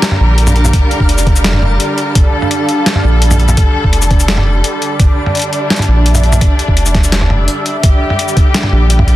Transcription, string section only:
0, 0, Header, 1, 2, 480
1, 0, Start_track
1, 0, Tempo, 355030
1, 991, Time_signature, 4, 2, 24, 8
1, 12380, End_track
2, 0, Start_track
2, 0, Title_t, "String section"
2, 0, Program_c, 0, 48
2, 0, Note_on_c, 0, 50, 81
2, 0, Note_on_c, 0, 55, 71
2, 0, Note_on_c, 0, 70, 86
2, 2897, Note_off_c, 0, 70, 0
2, 2913, Note_on_c, 0, 69, 89
2, 6738, Note_off_c, 0, 69, 0
2, 6751, Note_on_c, 0, 62, 94
2, 10538, Note_off_c, 0, 50, 0
2, 10539, Note_off_c, 0, 55, 0
2, 10577, Note_off_c, 0, 62, 0
2, 10593, Note_on_c, 0, 50, 81
2, 10593, Note_on_c, 0, 55, 76
2, 10594, Note_on_c, 0, 67, 88
2, 12380, Note_off_c, 0, 50, 0
2, 12380, Note_off_c, 0, 55, 0
2, 12380, Note_off_c, 0, 67, 0
2, 12380, End_track
0, 0, End_of_file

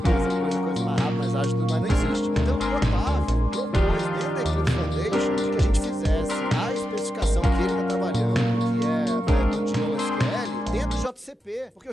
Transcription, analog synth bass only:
0, 0, Header, 1, 2, 480
1, 0, Start_track
1, 0, Tempo, 923077
1, 28, Time_signature, 4, 2, 24, 8
1, 5753, End_track
2, 0, Start_track
2, 0, Title_t, "Analog synth bass"
2, 0, Program_c, 0, 38
2, 395, Note_on_c, 0, 46, 80
2, 945, Note_off_c, 0, 46, 0
2, 987, Note_on_c, 0, 34, 97
2, 1086, Note_off_c, 0, 34, 0
2, 1228, Note_on_c, 0, 38, 80
2, 1326, Note_off_c, 0, 38, 0
2, 1354, Note_on_c, 0, 32, 45
2, 1444, Note_off_c, 0, 32, 0
2, 1466, Note_on_c, 0, 32, 99
2, 1565, Note_off_c, 0, 32, 0
2, 1595, Note_on_c, 0, 38, 87
2, 1681, Note_off_c, 0, 38, 0
2, 1707, Note_on_c, 0, 34, 89
2, 1805, Note_off_c, 0, 34, 0
2, 1947, Note_on_c, 0, 27, 103
2, 2046, Note_off_c, 0, 27, 0
2, 2314, Note_on_c, 0, 39, 89
2, 2624, Note_off_c, 0, 39, 0
2, 2907, Note_on_c, 0, 32, 84
2, 3006, Note_off_c, 0, 32, 0
2, 3146, Note_on_c, 0, 32, 91
2, 3245, Note_off_c, 0, 32, 0
2, 3755, Note_on_c, 0, 32, 109
2, 3841, Note_off_c, 0, 32, 0
2, 4234, Note_on_c, 0, 46, 88
2, 4785, Note_off_c, 0, 46, 0
2, 4826, Note_on_c, 0, 34, 101
2, 4925, Note_off_c, 0, 34, 0
2, 5545, Note_on_c, 0, 34, 82
2, 5734, Note_off_c, 0, 34, 0
2, 5753, End_track
0, 0, End_of_file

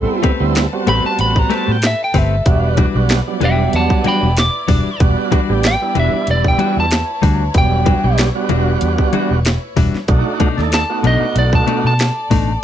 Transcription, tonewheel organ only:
0, 0, Header, 1, 2, 480
1, 0, Start_track
1, 0, Tempo, 635593
1, 1862, Time_signature, 4, 2, 24, 8
1, 9539, End_track
2, 0, Start_track
2, 0, Title_t, "Tonewheel organ"
2, 0, Program_c, 0, 16
2, 0, Note_on_c, 0, 55, 61
2, 0, Note_on_c, 0, 59, 56
2, 0, Note_on_c, 0, 60, 60
2, 0, Note_on_c, 0, 64, 73
2, 240, Note_off_c, 0, 59, 0
2, 241, Note_off_c, 0, 60, 0
2, 242, Note_off_c, 0, 55, 0
2, 242, Note_off_c, 0, 64, 0
2, 300, Note_on_c, 0, 59, 76
2, 302, Note_on_c, 0, 55, 77
2, 305, Note_on_c, 0, 60, 78
2, 307, Note_on_c, 0, 64, 91
2, 501, Note_off_c, 0, 59, 0
2, 502, Note_off_c, 0, 55, 0
2, 503, Note_off_c, 0, 60, 0
2, 504, Note_off_c, 0, 64, 0
2, 550, Note_on_c, 0, 55, 64
2, 550, Note_on_c, 0, 59, 57
2, 550, Note_on_c, 0, 66, 69
2, 552, Note_on_c, 0, 60, 60
2, 1339, Note_off_c, 0, 55, 0
2, 1339, Note_off_c, 0, 59, 0
2, 1339, Note_off_c, 0, 66, 0
2, 1340, Note_off_c, 0, 60, 0
2, 1856, Note_on_c, 0, 55, 68
2, 1856, Note_on_c, 0, 59, 58
2, 1859, Note_on_c, 0, 62, 61
2, 1859, Note_on_c, 0, 66, 72
2, 2161, Note_off_c, 0, 55, 0
2, 2161, Note_off_c, 0, 59, 0
2, 2162, Note_off_c, 0, 62, 0
2, 2162, Note_off_c, 0, 66, 0
2, 2228, Note_on_c, 0, 55, 82
2, 2231, Note_on_c, 0, 59, 77
2, 2232, Note_on_c, 0, 62, 73
2, 2234, Note_on_c, 0, 66, 93
2, 2425, Note_off_c, 0, 55, 0
2, 2426, Note_off_c, 0, 59, 0
2, 2427, Note_off_c, 0, 62, 0
2, 2428, Note_off_c, 0, 66, 0
2, 2472, Note_on_c, 0, 55, 64
2, 2473, Note_on_c, 0, 59, 59
2, 2474, Note_on_c, 0, 54, 71
2, 2475, Note_on_c, 0, 62, 59
2, 3260, Note_off_c, 0, 55, 0
2, 3260, Note_off_c, 0, 59, 0
2, 3261, Note_off_c, 0, 54, 0
2, 3261, Note_off_c, 0, 62, 0
2, 3779, Note_on_c, 0, 55, 66
2, 3783, Note_on_c, 0, 62, 64
2, 3784, Note_on_c, 0, 59, 62
2, 3786, Note_on_c, 0, 66, 75
2, 4082, Note_off_c, 0, 55, 0
2, 4085, Note_off_c, 0, 59, 0
2, 4085, Note_off_c, 0, 62, 0
2, 4086, Note_off_c, 0, 66, 0
2, 4147, Note_on_c, 0, 55, 73
2, 4152, Note_on_c, 0, 59, 66
2, 4152, Note_on_c, 0, 62, 63
2, 4152, Note_on_c, 0, 67, 78
2, 4344, Note_off_c, 0, 55, 0
2, 4346, Note_off_c, 0, 67, 0
2, 4347, Note_off_c, 0, 59, 0
2, 4347, Note_off_c, 0, 62, 0
2, 4392, Note_on_c, 0, 55, 68
2, 4395, Note_on_c, 0, 59, 65
2, 4397, Note_on_c, 0, 64, 68
2, 4399, Note_on_c, 0, 62, 61
2, 5179, Note_off_c, 0, 55, 0
2, 5181, Note_off_c, 0, 59, 0
2, 5182, Note_off_c, 0, 62, 0
2, 5182, Note_off_c, 0, 64, 0
2, 5697, Note_on_c, 0, 55, 67
2, 5701, Note_on_c, 0, 59, 66
2, 5702, Note_on_c, 0, 62, 64
2, 5703, Note_on_c, 0, 54, 79
2, 6001, Note_off_c, 0, 55, 0
2, 6003, Note_off_c, 0, 59, 0
2, 6003, Note_off_c, 0, 62, 0
2, 6004, Note_off_c, 0, 54, 0
2, 6069, Note_on_c, 0, 55, 72
2, 6070, Note_on_c, 0, 59, 66
2, 6072, Note_on_c, 0, 62, 59
2, 6074, Note_on_c, 0, 67, 77
2, 6264, Note_off_c, 0, 55, 0
2, 6265, Note_off_c, 0, 59, 0
2, 6266, Note_off_c, 0, 62, 0
2, 6267, Note_off_c, 0, 67, 0
2, 6304, Note_on_c, 0, 55, 78
2, 6308, Note_on_c, 0, 59, 80
2, 6309, Note_on_c, 0, 62, 72
2, 6309, Note_on_c, 0, 66, 87
2, 7094, Note_off_c, 0, 55, 0
2, 7096, Note_off_c, 0, 59, 0
2, 7097, Note_off_c, 0, 62, 0
2, 7097, Note_off_c, 0, 66, 0
2, 7613, Note_on_c, 0, 57, 75
2, 7615, Note_on_c, 0, 62, 74
2, 7617, Note_on_c, 0, 63, 71
2, 7617, Note_on_c, 0, 66, 91
2, 7918, Note_off_c, 0, 57, 0
2, 7919, Note_off_c, 0, 62, 0
2, 7920, Note_off_c, 0, 63, 0
2, 7920, Note_off_c, 0, 66, 0
2, 7981, Note_on_c, 0, 57, 67
2, 7983, Note_on_c, 0, 69, 81
2, 7984, Note_on_c, 0, 63, 64
2, 7985, Note_on_c, 0, 62, 67
2, 8180, Note_off_c, 0, 57, 0
2, 8181, Note_off_c, 0, 63, 0
2, 8181, Note_off_c, 0, 69, 0
2, 8182, Note_off_c, 0, 62, 0
2, 8226, Note_on_c, 0, 57, 69
2, 8226, Note_on_c, 0, 59, 62
2, 8229, Note_on_c, 0, 66, 76
2, 8230, Note_on_c, 0, 63, 61
2, 9014, Note_off_c, 0, 57, 0
2, 9014, Note_off_c, 0, 59, 0
2, 9016, Note_off_c, 0, 63, 0
2, 9016, Note_off_c, 0, 66, 0
2, 9539, End_track
0, 0, End_of_file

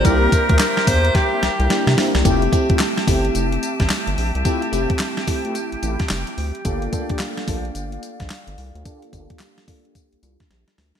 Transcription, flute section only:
0, 0, Header, 1, 2, 480
1, 0, Start_track
1, 0, Tempo, 550459
1, 42, Time_signature, 4, 2, 24, 8
1, 9591, End_track
2, 0, Start_track
2, 0, Title_t, "Flute section"
2, 0, Program_c, 0, 73
2, 0, Note_on_c, 0, 70, 98
2, 40, Note_on_c, 0, 67, 86
2, 41, Note_on_c, 0, 72, 78
2, 42, Note_on_c, 0, 76, 77
2, 1702, Note_off_c, 0, 67, 0
2, 1748, Note_off_c, 0, 72, 0
2, 1750, Note_off_c, 0, 76, 0
2, 1927, Note_off_c, 0, 70, 0
2, 1960, Note_on_c, 0, 67, 80
2, 1960, Note_on_c, 0, 76, 82
2, 1960, Note_on_c, 0, 81, 92
2, 1961, Note_on_c, 0, 79, 75
2, 5598, Note_off_c, 0, 81, 0
2, 5766, Note_off_c, 0, 76, 0
2, 5801, Note_on_c, 0, 74, 82
2, 5802, Note_on_c, 0, 77, 98
2, 9591, Note_off_c, 0, 67, 0
2, 9591, Note_off_c, 0, 74, 0
2, 9591, Note_off_c, 0, 77, 0
2, 9591, Note_off_c, 0, 79, 0
2, 9591, End_track
0, 0, End_of_file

